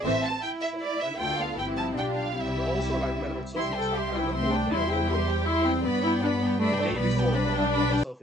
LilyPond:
<<
  \new Staff \with { instrumentName = "Violin section" } { \time 3/4 \key c \major \tempo 4 = 159 e''8 a''8 g''8 e''8 d''8 e''8 | g''8 f''8 g''8 a''8 g''8 f''8 | e''2~ e''8 r8 | c'''8 g''8 c'''8 g''8 c'''8 g''8 |
c'''8 g''8 c'''8 g''8 c'''8 g''8 | b''8 g''8 b''8 g''8 b''8 g''8 | b''8 g''8 b''8 g''8 b''8 g''8 | }
  \new Staff \with { instrumentName = "Violin section" } { \time 3/4 \key c \major <c' c''>8 r2 r8 | <f' a'>4 <e' g'>4 <f' g'>4 | <e' g'>2~ <e' g'>8 r8 | <g' e''>8 <c'' g''>8 <g' e''>8 <c'' g''>8 <g' e''>8 <c'' g''>8 |
<g' e''>8 <c'' g''>8 <g' e''>8 <c'' g''>8 <g' e''>8 <c'' g''>8 | <b' d''>8 <b' d''>8 <b' d''>8 <b' d''>8 <b' d''>8 <b' d''>8 | <b' d''>8 <b' d''>8 <b' d''>8 <b' d''>8 <b' d''>8 <b' d''>8 | }
  \new Staff \with { instrumentName = "Cello section" } { \time 3/4 \key c \major c'4 e'2 | f'4 e'4 d'4 | e'2~ e'8 r8 | g2 a4 |
g2. | b2 d'4 | g2. | }
  \new Staff \with { instrumentName = "Viola section" } { \time 3/4 \key c \major << { a8 r2 r8 | a8 b8 c'4 d'4 | c'2~ c'8 r8 | e'8 a'8 g'8 e'8 c'8 d'8 |
e'8 e'8 g'4 e'8 c'8 | b8 e'8 d'8 b8 a8 a8 | b8 b8 d'2 | } \\ { e8 r2 r8 | d4 e8 f8 g4 | g2~ g8 r8 | r2. |
r2. | r2. | r2. | } >> }
  \new Staff \with { instrumentName = "Double bass section" } { \clef bass \time 3/4 \key c \major a,,4 r2 | d,4 g,,4 b,,4 | c,2~ c,8 r8 | c,2. |
e,2. | g,2. | b,,2. | }
>>